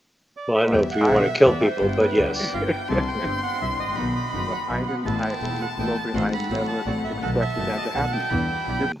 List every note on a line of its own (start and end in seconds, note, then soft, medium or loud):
0.37 0.53 D5 medium
0.55 0.72 E5 medium
0.71 0.88 E2 medium
0.71 0.88 E3 medium
0.71 0.88 G3 medium
0.71 0.88 B3 medium
0.71 0.88 E4 medium
0.71 0.88 G4 medium
0.71 1.82 E5 medium
0.71 0.81 G5 medium
0.91 1.28 F#5 medium
1.08 1.24 B1 soft
1.08 1.24 B1 medium
1.08 1.24 B2 soft
1.08 1.24 E3 soft
1.08 1.24 G3 soft
1.08 1.24 B3 soft
1.08 1.24 E4 soft
1.08 1.24 G4 soft
1.27 1.35 E5 medium
1.44 1.60 E2 soft
1.44 1.60 E2 medium
1.44 1.60 E3 soft
1.44 1.60 G3 soft
1.44 1.60 B3 soft
1.44 1.60 E4 soft
1.44 1.60 G4 soft
1.44 1.63 D5 medium
1.64 1.98 C5 medium
1.80 1.97 G1 medium
1.80 1.97 G2 medium
1.80 1.96 D3 medium
1.80 1.96 G3 medium
1.80 1.96 B3 medium
1.80 1.97 F4 medium
1.80 1.96 G4 medium
1.80 2.17 G5 medium
2.00 2.33 B4 medium
2.17 2.33 D2 medium
2.17 2.33 D3 medium
2.17 2.33 G3 soft
2.17 2.32 B3 soft
2.17 2.33 B3 soft
2.17 2.32 F4 soft
2.17 2.33 F4 soft
2.17 2.32 G4 soft
2.17 2.90 G5 medium
2.35 2.54 D5 medium
2.52 2.68 G1 soft
2.52 2.69 G1 medium
2.52 2.68 G2 soft
2.52 2.68 D3 soft
2.52 2.68 G3 soft
2.52 2.68 B3 soft
2.52 2.68 F4 soft
2.52 2.69 F4 soft
2.52 2.69 G4 soft
2.52 2.62 F5 medium
2.72 2.89 G5 medium
2.88 3.04 C2 medium
2.88 3.05 C2 medium
2.88 3.04 C3 medium
2.88 3.04 D3 medium
2.88 3.04 G3 medium
2.88 3.04 C4 medium
2.88 3.05 D4 medium
2.88 3.04 E4 medium
2.88 3.05 E4 medium
2.88 3.08 A5 medium
2.88 3.98 C6 loud
3.07 3.41 G5 medium
3.24 3.40 G1 soft
3.24 3.41 G1 medium
3.24 3.40 G2 soft
3.24 3.40 D3 soft
3.24 3.40 G3 soft
3.24 3.40 C4 soft
3.24 3.40 D4 soft
3.24 3.40 E4 medium
3.24 3.41 E4 soft
3.43 3.60 F#5 medium
3.61 3.76 C2 medium
3.61 3.77 C2 medium
3.61 3.76 C3 soft
3.61 3.76 D3 soft
3.61 3.76 G3 soft
3.61 3.76 C4 soft
3.61 3.76 D4 soft
3.61 3.76 E4 medium
3.61 3.77 E4 soft
3.61 3.70 E5 medium
3.79 3.97 A1 soft
3.79 4.14 D#5 medium
3.84 3.88 G#1 soft
3.88 3.92 A1 soft
3.92 3.97 A#1 medium
3.92 4.12 B1 medium
3.96 4.12 B1 medium
3.96 4.12 B2 medium
3.96 4.12 D#3 medium
3.96 4.12 F#3 medium
3.96 4.12 B3 medium
3.96 4.12 D#4 medium
3.96 4.12 F#4 medium
3.96 4.87 B5 medium
4.16 4.53 D#5 medium
4.32 4.48 F#1 medium
4.32 4.49 F#1 medium
4.32 4.48 F#2 medium
4.32 4.48 D#3 soft
4.32 4.48 F#3 soft
4.32 4.48 B3 soft
4.32 4.48 D#4 soft
4.32 4.48 F#4 soft
4.32 4.49 F#4 soft
4.51 4.59 F#5 medium
4.69 4.85 B1 soft
4.69 4.85 B1 medium
4.69 4.85 B2 soft
4.69 4.84 D#3 soft
4.69 4.85 F#3 soft
4.69 4.85 B3 soft
4.69 4.85 D#4 soft
4.69 4.85 F#4 soft
4.69 4.78 E5 medium
4.88 4.96 F#5 medium
5.05 5.21 A1 medium
5.05 5.21 A2 medium
5.05 5.21 E3 medium
5.05 5.21 A3 medium
5.05 5.21 B3 medium
5.05 5.21 B3 soft
5.05 5.21 E4 medium
5.05 5.21 A4 medium
5.05 6.16 A5 medium
5.05 5.23 A5 medium
5.24 5.62 G5 medium
5.42 5.57 E1 medium
5.42 5.57 E1 soft
5.42 5.58 E2 soft
5.42 5.57 E3 soft
5.42 5.57 A3 soft
5.42 5.57 B3 soft
5.42 5.57 E4 soft
5.42 5.57 A4 soft
5.61 5.69 F#5 medium
5.78 5.94 A1 medium
5.78 5.94 A1 soft
5.78 5.94 A2 soft
5.78 5.93 E3 soft
5.78 5.94 A3 soft
5.78 5.94 B3 soft
5.78 5.94 E4 soft
5.78 5.94 A4 soft
5.78 5.94 A4 medium
5.78 5.97 G5 medium
5.97 6.05 A5 medium
6.13 6.29 A1 medium
6.13 6.30 A1 medium
6.13 6.29 A2 medium
6.13 6.29 F#3 medium
6.13 6.29 A3 medium
6.13 6.29 C4 medium
6.13 6.29 F#4 medium
6.13 6.29 A4 medium
6.13 6.50 F#5 medium
6.13 6.23 C6 medium
6.33 6.66 B5 medium
6.50 6.65 A1 medium
6.50 6.65 A1 soft
6.50 6.65 A2 medium
6.50 6.65 F#3 soft
6.50 6.66 A3 soft
6.50 6.65 C4 soft
6.50 6.66 C4 soft
6.50 6.65 F#4 soft
6.50 6.66 A4 medium
6.50 6.66 A4 soft
6.50 7.25 F#5 medium
6.68 6.85 A5 medium
6.86 7.01 A1 soft
6.86 7.01 A1 medium
6.86 7.01 A2 soft
6.86 7.01 F#3 soft
6.86 7.01 A3 soft
6.86 7.01 C4 soft
6.86 7.02 C4 soft
6.86 7.01 F#4 soft
6.86 7.01 A4 soft
6.86 7.02 A4 medium
6.86 6.95 D5 medium
7.04 7.22 A1 medium
7.04 7.13 E5 medium
7.09 7.13 G#1 medium
7.09 7.18 A1 soft
7.17 7.22 A#1 medium
7.22 7.37 B1 medium
7.22 7.38 B1 medium
7.22 7.37 B2 medium
7.22 7.37 D#3 medium
7.22 7.37 A3 medium
7.22 7.37 B3 medium
7.22 7.37 D#4 medium
7.22 7.37 F#4 medium
7.22 7.38 A4 medium
7.22 7.31 F#5 medium
7.22 8.32 A5 medium
7.41 7.78 E5 medium
7.58 7.74 F#1 medium
7.58 7.74 F#1 soft
7.58 7.74 F#2 medium
7.58 7.73 D#3 soft
7.58 7.73 A3 soft
7.58 7.74 B3 soft
7.58 7.74 D#4 soft
7.58 7.74 F#4 medium
7.58 7.74 A4 medium
7.77 7.85 D#5 medium
7.94 8.09 B1 soft
7.94 8.10 B1 medium
7.94 8.10 B2 soft
7.94 8.09 D#3 soft
7.94 8.10 A3 soft
7.94 8.10 B3 soft
7.94 8.10 D#4 soft
7.94 8.10 F#4 soft
7.94 8.10 A4 soft
7.94 8.12 F#5 medium
8.12 8.92 G5 medium
8.30 8.46 E2 medium
8.30 8.47 E2 medium
8.30 8.46 D3 medium
8.30 8.46 E3 medium
8.30 8.46 G3 medium
8.30 8.46 B3 medium
8.30 8.46 D4 medium
8.30 8.46 E4 medium
8.30 8.46 G4 medium
8.30 8.92 B5 medium
8.67 8.83 B1 medium
8.67 8.83 B2 medium
8.67 8.82 D3 soft
8.67 8.82 G3 soft
8.67 8.83 B3 soft
8.67 8.83 D4 soft
8.67 8.83 E4 soft
8.67 8.83 G4 soft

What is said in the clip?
well, I don't know if you want to kill people, but yes, but I didn't. I, Mr. Lopez, I never expected that to happen. This Mm.